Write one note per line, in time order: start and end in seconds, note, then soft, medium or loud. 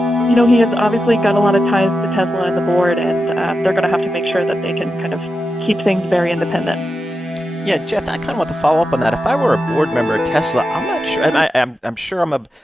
0.00 11.42 E3 medium
0.00 8.85 B3 medium
0.00 8.84 G4 medium
0.00 10.04 E5 medium
0.20 3.00 A4 medium
4.32 7.11 G4 medium
6.37 9.17 D4 medium
8.87 11.42 A5 medium
9.05 11.42 C4 medium
9.14 11.42 A4 medium
9.68 11.42 E4 medium
9.93 11.42 A4 soft
10.19 11.42 B4 soft
10.64 11.42 D5 medium
11.32 11.42 D4 soft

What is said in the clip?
you know, he has obviously got a lot of ties to Tesla and the board, and uh, they're going to have to make sure that they can kind of keep things very independent. Yeah, Jef, I kind of want to follow up on that. If I were a board member at Tesla, I'm not sure. I, am I'm sure I'm a